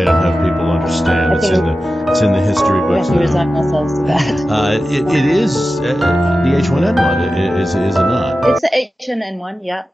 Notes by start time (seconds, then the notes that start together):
Already playing: A#3 D4 A4 D5 D6
0.07 E2 E5 E6
0.34 D#4
0.60 E3
0.83 B3
1.06 A#3 F#5 F#6
1.31 B3
1.58 G#4
1.84 D#4
2.07 B3 D#5 D#6
2.35 D#4
2.57 G#4 C#5 C#6
2.83 B3
3.08 D2
3.31 D4
3.57 F#3
3.82 D4
4.05 C#4
4.31 D4
4.56 A4
4.81 D4
5.06 F#3 F#5
5.12 D6 A6
5.29 D4
5.55 A4
5.78 D4
6.01 F2 F5 F6
6.26 E4
6.50 G3
6.75 C4
6.97 B3 G5 G6
7.24 C4
7.48 A4
7.74 E4
7.96 C4 E5 E6
8.21 E4
8.43 A4 D5 D6